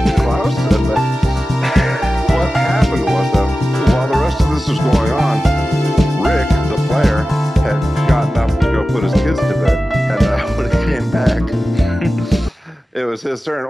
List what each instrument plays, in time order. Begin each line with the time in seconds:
Already playing: tine electric piano C4 E4 F4 G4 A4, string section A4 A5, grand piano G5
0.05 clean electric guitar A4 C5 F5, snare, shaker
0.17 fingered electric bass C2, tine electric piano D4 E4 G4 A#4, clean electric guitar G4 A#4 E5, string section A#4 A#5, kick, closed hi-hat, low conga, shaker
0.30 muted clean electric guitar stroke, high conga, shaker
0.44 fingered electric bass C3, muted clean electric guitar stroke, open hi-hat
0.56 fingered electric bass C3, tine electric piano D4 E4 G4 A#4, clean electric guitar G4 A#4 E5, high conga, shaker
0.70 fingered electric bass C2, kick, snare, closed hi-hat, shaker
0.84 clean electric guitar G4 A#4 E5, muted conga, high conga, shaker
0.96 fingered electric bass C3, tine electric piano D4 E4 G4 A#4, grand piano A5, open hi-hat, low conga, shaker
1.12 muted clean electric guitar stroke, shaker
1.23 fingered electric bass C2, clean electric guitar G4 A#4 G5, kick, closed hi-hat, muted conga, shaker
1.35 tine electric piano D4 E4 G4 A#4, muted clean electric guitar stroke, muted conga, shaker
1.49 fingered electric bass C3, muted clean electric guitar stroke, open hi-hat, high conga, shaker
1.62 tine electric piano D4 E4 G4 A#4, clean electric guitar G4 A#4 E5, shaker
1.76 fingered electric bass C3, clean electric guitar G4 A#4 E5, kick, snare, closed hi-hat, muted conga, high conga, shaker
1.89 muted clean electric guitar stroke, muted conga, shaker
2.02 fingered electric bass A#1, grand piano G5, muted clean electric guitar stroke, open hi-hat, low conga, shaker
2.15 clean electric guitar G4 A#4 E5, shaker
2.28 fingered electric bass C2, tine electric piano D4 E4 G4 A#4, clean electric guitar G4 A#4 E5, grand piano E5, kick, closed hi-hat, muted conga, low conga, shaker
2.41 muted clean electric guitar stroke, high conga, shaker
2.55 fingered electric bass C3, grand piano F5, open hi-hat
2.67 fingered electric bass C3, tine electric piano D4 E4 G4 A#4, clean electric guitar G4 A#4 E5, high conga, shaker
2.82 fingered electric bass C2, kick, snare, closed hi-hat, shaker
2.95 clean electric guitar G4 A#4 E5, high conga, shaker
3.07 fingered electric bass C3, tine electric piano D4 E4 G4 A4, grand piano G5, muted clean electric guitar stroke, open hi-hat, low conga, shaker
3.23 muted clean electric guitar stroke, shaker
3.34 fingered electric bass C2, clean electric guitar G4 A#4 G5, kick, closed hi-hat, muted conga, shaker
3.47 tine electric piano D4 E4 G4 A#4, muted clean electric guitar stroke, shaker
3.60 fingered electric bass C3, muted clean electric guitar stroke, open hi-hat, high conga, shaker
3.73 tine electric piano D4 E4 G4 A4, clean electric guitar G4 A#4 E5, shaker
3.81 tine electric piano A#4
3.87 fingered electric bass C3, clean electric guitar G4 A#4 E5, kick, snare, closed hi-hat, muted conga, high conga, shaker
4.00 muted clean electric guitar stroke, shaker
4.13 fingered electric bass C2, grand piano A5, muted clean electric guitar stroke, open hi-hat, low conga, shaker
4.26 clean electric guitar G4 A#4 E5, shaker
4.39 fingered electric bass D2, tine electric piano C4 E4 F4 A4, clean electric guitar A4 C5 F5, string section A4 A5, kick, closed hi-hat, low conga, shaker
4.52 muted clean electric guitar stroke, muted conga, high conga, shaker
4.66 fingered electric bass D3, muted clean electric guitar stroke, open hi-hat
4.78 fingered electric bass D3, tine electric piano C4 E4 F4 A4, clean electric guitar A4 C5 F5, high conga, shaker
4.93 fingered electric bass D2, kick, snare, closed hi-hat, shaker
5.05 clean electric guitar A4 C5 F5, muted conga, high conga, shaker
5.18 fingered electric bass D3, tine electric piano C4 E4 F4 A4, grand piano G5, muted clean electric guitar stroke, open hi-hat, low conga, shaker
5.32 muted clean electric guitar stroke, shaker
5.44 fingered electric bass D2, clean electric guitar A4 C5 G5, grand piano F5, kick, closed hi-hat, muted conga, shaker
5.58 tine electric piano C4 E4 F4 G4, muted clean electric guitar stroke, muted conga, shaker
5.71 fingered electric bass D3, muted clean electric guitar stroke, open hi-hat, high conga, shaker
5.84 tine electric piano C4 D4 F4 A4, clean electric guitar A4 C5 F5, shaker
5.97 fingered electric bass D3, clean electric guitar A4 C5 F5, kick, snare, closed hi-hat, muted conga, high conga, shaker
6.10 muted clean electric guitar stroke, muted conga, shaker
6.24 fingered electric bass C2, grand piano F5, muted clean electric guitar stroke, open hi-hat, low conga, shaker
6.37 clean electric guitar A4 C5 F5, shaker
6.50 fingered electric bass D2, tine electric piano C4 E4 F4 A4, clean electric guitar A4 C5 F5, kick, closed hi-hat, muted conga, low conga, shaker
6.64 muted clean electric guitar stroke, high conga, shaker
6.77 fingered electric bass D3, muted clean electric guitar stroke, open hi-hat, shaker
6.89 fingered electric bass D3, tine electric piano C4 E4 F4 A4, clean electric guitar A4 C5 F5, high conga, shaker
7.03 fingered electric bass D2, kick, snare, closed hi-hat, muted conga, shaker
7.17 clean electric guitar A4 C5 F5, muted conga, high conga, shaker
7.29 fingered electric bass D3, tine electric piano C4 E4 F4 A4, muted clean electric guitar stroke, open hi-hat, low conga
7.44 muted clean electric guitar stroke, shaker
7.56 fingered electric bass D2, clean electric guitar A4 C5 G5, kick, closed hi-hat, muted conga, shaker
7.69 fingered electric bass D3, tine electric piano C4 E4 F4 A4, muted clean electric guitar stroke, muted conga, shaker
7.82 fingered electric bass D2, tine electric piano D5, muted clean electric guitar stroke, open hi-hat, high conga, shaker
7.95 fingered electric bass D3, tine electric piano C4 E4 F4 A4, clean electric guitar A4 C5 F5, shaker
8.09 fingered electric bass D3, clean electric guitar A4 C5 F5, tine electric piano F5, kick, high tom, muted conga, high conga, shaker
8.22 muted clean electric guitar stroke, mid tom, muted conga, shaker
8.35 fingered electric bass A#1, tine electric piano G5, muted clean electric guitar stroke, mid tom, low conga, shaker
8.49 clean electric guitar A4 C5 F5, floor tom, shaker
8.60 fingered electric bass C2, tine electric piano A#3 D4 E4 G4, clean electric guitar E4 A#4 D5, grand piano A#4, kick, closed hi-hat
8.75 muted clean electric guitar stroke, high conga
8.88 fingered electric bass C3, muted clean electric guitar stroke, open hi-hat
9.01 fingered electric bass C3, tine electric piano A#3 D4 E4 G4, clean electric guitar E4 A#4 D5, high conga
9.13 fingered electric bass C2, grand piano C5, kick, snare, closed hi-hat
9.28 clean electric guitar E4 A#4 D5, high conga
9.38 tine electric piano A#3 D4, grand piano D5, muted clean electric guitar stroke, open hi-hat, low conga
9.42 fingered electric bass C3, tine electric piano E4 G4
9.54 fingered electric bass C3, muted clean electric guitar stroke
9.65 fingered electric bass G1, clean electric guitar E4 A#4 E5, grand piano E5, kick, closed hi-hat
9.81 muted clean electric guitar stroke
9.91 fingered electric bass C3, grand piano E5, muted clean electric guitar stroke, open hi-hat, high conga
10.07 clean electric guitar E4 A#4 D5, high conga
10.17 fingered electric bass C2, clean electric guitar E4 A#4, grand piano D5, kick, closed hi-hat
10.21 clean electric guitar D5, snare, muted conga, high conga
10.33 tine electric piano A#3 D4 E4 G4, muted clean electric guitar stroke
10.43 grand piano D5, open hi-hat
10.48 fingered electric bass A1, muted clean electric guitar stroke, low conga
10.61 clean electric guitar E4 A#4 D5
10.70 fingered electric bass A#1, tine electric piano A3 C4 D4 F4, clean electric guitar F4, grand piano A#4, kick, closed hi-hat, muted conga
10.75 clean electric guitar A4 D5
10.87 muted clean electric guitar stroke, muted conga, high conga
11.00 fingered electric bass A#2, muted clean electric guitar stroke, open hi-hat
11.13 fingered electric bass A#2, tine electric piano A3 C4 D4 E4, clean electric guitar F4 A4 D5, high conga
11.26 fingered electric bass A#1, kick, snare, closed hi-hat, muted conga
11.40 clean electric guitar F4 A4 D5, high conga
11.52 fingered electric bass A#2, tine electric piano A3 C4 D4 F4 C5, muted clean electric guitar stroke, open hi-hat, low conga
11.65 fingered electric bass A#2, muted clean electric guitar stroke
11.79 fingered electric bass F2, clean electric guitar F4 A4 E5, tine electric piano D5, kick, closed hi-hat, muted conga
11.92 muted clean electric guitar stroke
12.05 fingered electric bass A#2, muted clean electric guitar stroke, open hi-hat, high conga
12.19 clean electric guitar F4 A4 D5, high conga
12.31 fingered electric bass A#1, clean electric guitar F4 A4 D5, tine electric piano F5, kick, snare, closed hi-hat, high conga
12.45 tine electric piano A3, muted clean electric guitar stroke, muted conga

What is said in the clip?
Klaus?" And uh, what happened was, though, while the rest of this was going on, Rick, the player, had gotten up to go put his kids to bed, and uh, when he came back, it was his turn.